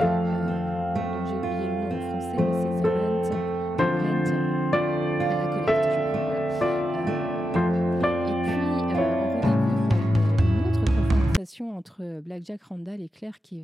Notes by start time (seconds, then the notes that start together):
Already playing: A3 C4 F4
0.00 F2 F3 A3 C4 A4 F5
0.48 C4
0.95 A3
1.43 F4
1.91 C4
2.37 F3 A3 C4
2.84 C4 A4
3.32 A3
3.78 D3 F3 C4 F4 C5
4.26 C4
4.73 A3 F4 D5
5.20 F4
5.67 C4 A4 E5
6.14 A3
6.61 C4 F4 D5
7.07 A3
7.54 F2 F3 A3 C4 F4 C5
8.00 C4 F4 D5
8.48 A3
8.94 E4 F4 C#5
9.42 A2 G3 C#4, high tom
9.90 C#4, mid tom
10.15 mid tom
10.38 E4, mid tom
10.87 C#4, floor tom
11.10 floor tom